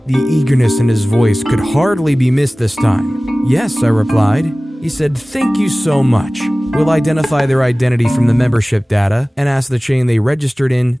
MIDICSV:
0, 0, Header, 1, 3, 480
1, 0, Start_track
1, 0, Tempo, 659341
1, 103, Time_signature, 4, 2, 24, 8
1, 6234, End_track
2, 0, Start_track
2, 0, Title_t, "Marimba"
2, 0, Program_c, 0, 12
2, 100, Note_on_c, 0, 58, 89
2, 102, Note_on_c, 0, 62, 81
2, 104, Note_on_c, 0, 67, 93
2, 438, Note_off_c, 0, 58, 0
2, 439, Note_off_c, 0, 62, 0
2, 440, Note_off_c, 0, 67, 0
2, 467, Note_on_c, 0, 58, 72
2, 470, Note_on_c, 0, 62, 67
2, 472, Note_on_c, 0, 67, 81
2, 794, Note_off_c, 0, 58, 0
2, 795, Note_off_c, 0, 62, 0
2, 797, Note_off_c, 0, 67, 0
2, 820, Note_on_c, 0, 58, 70
2, 822, Note_on_c, 0, 62, 65
2, 824, Note_on_c, 0, 67, 80
2, 1043, Note_off_c, 0, 58, 0
2, 1044, Note_off_c, 0, 62, 0
2, 1045, Note_off_c, 0, 67, 0
2, 1060, Note_on_c, 0, 57, 86
2, 1062, Note_on_c, 0, 62, 79
2, 1064, Note_on_c, 0, 64, 97
2, 1949, Note_off_c, 0, 57, 0
2, 1950, Note_off_c, 0, 62, 0
2, 1951, Note_off_c, 0, 64, 0
2, 2020, Note_on_c, 0, 58, 87
2, 2022, Note_on_c, 0, 60, 79
2, 2025, Note_on_c, 0, 62, 95
2, 2358, Note_off_c, 0, 58, 0
2, 2359, Note_off_c, 0, 60, 0
2, 2360, Note_off_c, 0, 62, 0
2, 2387, Note_on_c, 0, 58, 72
2, 2389, Note_on_c, 0, 60, 70
2, 2392, Note_on_c, 0, 62, 83
2, 2714, Note_off_c, 0, 58, 0
2, 2715, Note_off_c, 0, 60, 0
2, 2717, Note_off_c, 0, 62, 0
2, 2740, Note_on_c, 0, 58, 71
2, 2742, Note_on_c, 0, 60, 63
2, 2744, Note_on_c, 0, 62, 81
2, 2963, Note_off_c, 0, 58, 0
2, 2964, Note_off_c, 0, 60, 0
2, 2965, Note_off_c, 0, 62, 0
2, 2980, Note_on_c, 0, 52, 86
2, 2982, Note_on_c, 0, 60, 81
2, 2984, Note_on_c, 0, 62, 98
2, 3869, Note_off_c, 0, 52, 0
2, 3870, Note_off_c, 0, 60, 0
2, 3871, Note_off_c, 0, 62, 0
2, 3938, Note_on_c, 0, 55, 92
2, 3941, Note_on_c, 0, 58, 80
2, 3942, Note_on_c, 0, 62, 99
2, 4277, Note_off_c, 0, 55, 0
2, 4278, Note_off_c, 0, 58, 0
2, 4279, Note_off_c, 0, 62, 0
2, 4306, Note_on_c, 0, 55, 74
2, 4308, Note_on_c, 0, 58, 71
2, 4310, Note_on_c, 0, 62, 80
2, 4634, Note_off_c, 0, 55, 0
2, 4634, Note_off_c, 0, 58, 0
2, 4636, Note_off_c, 0, 62, 0
2, 4660, Note_on_c, 0, 55, 71
2, 4662, Note_on_c, 0, 58, 66
2, 4663, Note_on_c, 0, 62, 77
2, 4883, Note_off_c, 0, 55, 0
2, 4884, Note_off_c, 0, 58, 0
2, 4885, Note_off_c, 0, 62, 0
2, 4900, Note_on_c, 0, 52, 90
2, 4902, Note_on_c, 0, 57, 81
2, 4904, Note_on_c, 0, 62, 100
2, 5789, Note_off_c, 0, 52, 0
2, 5790, Note_off_c, 0, 57, 0
2, 5791, Note_off_c, 0, 62, 0
2, 5859, Note_on_c, 0, 50, 91
2, 5861, Note_on_c, 0, 58, 83
2, 5863, Note_on_c, 0, 60, 102
2, 6197, Note_off_c, 0, 50, 0
2, 6198, Note_off_c, 0, 58, 0
2, 6199, Note_off_c, 0, 60, 0
2, 6234, End_track
3, 0, Start_track
3, 0, Title_t, "Drums"
3, 5270, Note_on_c, 9, 37, 89
3, 5343, Note_off_c, 9, 37, 0
3, 5384, Note_on_c, 9, 37, 85
3, 5456, Note_off_c, 9, 37, 0
3, 6234, End_track
0, 0, End_of_file